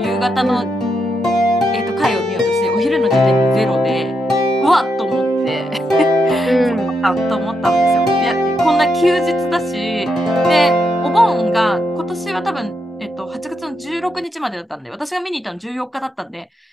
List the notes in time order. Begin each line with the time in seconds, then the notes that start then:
0.04 G2
0.46 D4
0.81 A#3
1.24 F4
1.61 G4
2.04 A4
2.39 A#4
2.77 D4
3.10 C3 G3 C4 E4 G4
3.54 E4
3.88 C4
4.30 G4
4.66 G4
5.11 C4
5.47 D3
5.90 E3 G4
6.29 F2
6.78 C4
7.17 A3
7.65 F4
8.07 G4
8.59 F4
9.03 C4
9.58 C4
10.06 F2
10.16 F3
10.26 A3
10.36 C4
10.45 F4